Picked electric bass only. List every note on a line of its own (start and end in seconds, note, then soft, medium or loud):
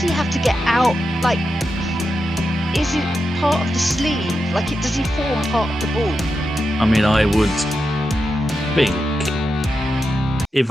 0.08 0.45 E2 medium
0.46 1.57 E2 medium
1.61 2.34 E2 medium
2.38 2.74 E2 medium
2.76 3.87 F2 medium
3.90 4.63 F2 medium
4.67 5.03 A1 medium
5.05 6.16 D2 medium
6.19 6.92 D2 medium
6.97 7.33 D2 medium
7.34 8.07 D2 medium
8.11 8.84 D2 medium
8.88 9.61 D2 medium
9.64 10.37 C2 medium
10.40 10.45 C2 medium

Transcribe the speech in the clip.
he have to get out? Like, is it part of the sleeve? Like, it does he form part of the ball? I mean, I would think if